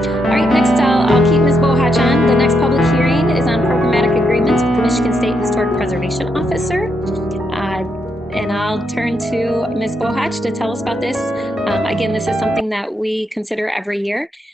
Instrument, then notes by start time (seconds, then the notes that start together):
grand piano
Already playing: B1 B2 G3 D4 G4
0.00 B4
0.14 D5
0.25 A3 G5
0.40 B5
0.51 B3 G5
0.68 D5
0.82 G4
0.96 B2
1.09 E1 E2 G#3
1.25 B2
1.40 E4
1.54 B2
1.69 B4
1.83 E5
1.96 A#3 B4
2.12 B5
2.22 G#3 E5
2.38 B4
2.53 E4
2.68 B2
2.78 C#2 E3
2.95 G#2
3.10 E4
3.24 G#4
3.39 C#5
3.52 E5
3.63 F#3 G#5
3.81 C#6
3.93 G#3 G#5
4.09 E5
4.24 G#4
4.37 G#2
4.49 B1 B3
4.67 B2
4.78 A#3 D#4
4.96 G#4
5.12 D#5
5.26 G#4
5.40 G#3 G#5
5.57 D#6
5.71 C#2 F#3
5.90 C#3
6.05 E4
6.22 A#4
6.35 D#1 D#2 F#3
6.56 A#2
6.72 D#4
6.90 A#4
7.03 G3 D#4
7.23 D#5
7.40 A#5
7.55 D#5
7.72 A#5
7.89 D#5
8.05 A#4
8.21 A#2
8.33 G#2 D#5
8.55 D#3
8.74 B3
8.93 D#3
9.13 G#4
9.21 E5
9.31 B4
9.48 G#4 D#5
9.68 B3
9.86 D#3
10.02 G#2 A#4
10.24 G#3
10.43 A#3
10.62 C#4
10.80 E4
10.86 B4
10.98 C#4
11.15 E4 C#5
11.37 A#3
11.55 G#3 D#5
11.69 G2 E5
11.91 E3
12.10 G3
12.27 A#3 G5
12.43 E5
12.49 C#4
12.56 D#5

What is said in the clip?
All right, next I'll, I'll keep Ms. Bohatch on. The next public hearing is on programmatic agreements with the Michigan State Historic Preservation Officer. Uh, and I'll turn to Ms. Bohatch to tell us about this. Um, again, this is something that we consider every year.